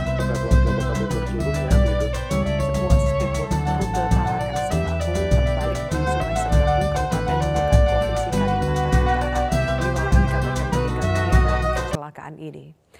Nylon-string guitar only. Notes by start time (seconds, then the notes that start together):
Already playing: C3 G3 B3 E4
0.19 G3 B3 E4
0.51 G2
0.66 G3 B3 E4
0.94 G3 D4 E4
1.11 B2
1.26 G3 D4 E4
1.70 B2 G3 D4 E4
2.31 C#3 G3 A3 E4
2.74 G3 A3 E4
2.91 C#3
3.19 G3 A3 E4
3.51 D3 F#3 C4 E4
3.66 F#3 C4 E4
4.10 A2 F#3 C4 E4
4.71 E3 A3 D4 G4
5.14 A3 D4 G4
5.31 B2
5.61 A3 D4 G4
5.92 D3 A3 C4 F#4
6.06 A3 C4 F#4
6.35 A3 C4 F#4
6.52 A2
6.81 A3 C4 F#4
7.11 D3
7.27 A3 C4 F#4
7.55 A3 C4 F#4
7.72 A2
8.00 A3 C4 F#4
8.32 G3 B3 D4 F#4
8.47 B3 D4 F#4
8.92 D3 B3 D4 F#4
9.52 C3 B3 E4 G4
9.97 E4 G4
10.12 G3
10.41 B3 E4 G4
10.71 B2 A3 D#4 F#4
10.87 A3 D#4 F#4
11.32 F#3 A3 D#4 F#4